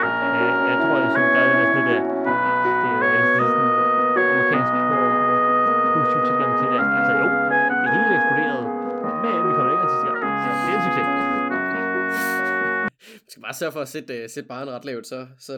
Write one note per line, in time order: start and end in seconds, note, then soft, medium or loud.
0.02 2.23 A#1 medium
0.02 1.17 A#4 medium
0.22 0.51 C#4 soft
0.40 0.70 F#4 soft
0.59 0.89 C#4 soft
0.78 1.08 E4 soft
0.98 1.28 C#4 soft
1.16 1.35 B3 soft
1.16 2.00 C#5 medium
1.36 1.65 C#4 soft
1.53 1.83 E4 soft
1.72 2.01 C#4 soft
1.91 2.20 F#4 medium
2.09 2.27 C#4 soft
2.26 4.49 B1 medium
2.26 3.03 B4 medium
2.46 2.75 B3 soft
2.65 2.94 F#4 soft
2.83 3.13 B3 soft
3.01 3.32 B4 soft
3.01 3.41 C#5 medium
3.22 3.52 B3 soft
3.40 3.59 A#3 soft
3.40 4.18 D#5 medium
3.59 3.89 B3 soft
3.78 4.08 B4 soft
3.97 4.27 B3 soft
4.16 4.46 F#4 medium
4.16 4.56 C#5 medium
4.35 4.53 B3 soft
4.53 6.74 B1 medium
4.53 6.80 D#5 medium
4.72 5.02 B3 soft
4.92 5.21 G#4 soft
5.10 5.40 B3 soft
5.29 5.58 B4 soft
5.47 5.77 B3 soft
5.65 5.84 A#3 soft
5.84 6.14 B3 soft
6.03 6.33 B4 soft
6.21 6.52 B3 soft
6.40 6.70 G#4 soft
6.59 6.78 B3 soft
6.78 9.00 C#2 soft
6.78 7.50 F5 medium
6.96 7.26 B3 soft
7.14 7.44 G#4 soft
7.32 7.62 B3 soft
7.50 7.81 B4 soft
7.50 7.69 G#5 medium
7.69 8.00 B3 soft
7.69 7.88 F#5 medium
7.87 8.08 A#3 soft
7.87 8.64 G#5 medium
8.07 8.38 B3 soft
8.27 8.58 B4 soft
8.46 8.77 B3 soft
8.65 8.96 G#4 soft
8.85 9.04 B3 soft
9.02 10.19 D#2 soft
9.02 10.16 D#5 medium
9.23 9.55 A#3 soft
9.43 9.75 F#4 soft
9.63 9.94 A#3 soft
9.82 10.14 A#4 soft
10.02 10.22 A#3 soft
10.15 10.23 A#4 soft
10.22 11.47 C#2 soft
10.22 11.50 G#4 medium
10.43 10.77 B3 soft
10.64 10.98 F4 soft
10.85 11.20 B3 soft
11.07 11.42 C#4 soft
11.29 11.51 B3 soft
11.50 12.88 F#2 soft
11.50 12.88 F#4 soft
11.74 12.08 A#3 soft
11.95 12.29 F#4 soft
12.17 12.51 A#3 soft
12.39 12.73 C#4 soft
12.60 12.88 A#3 soft
12.83 12.88 G#3 soft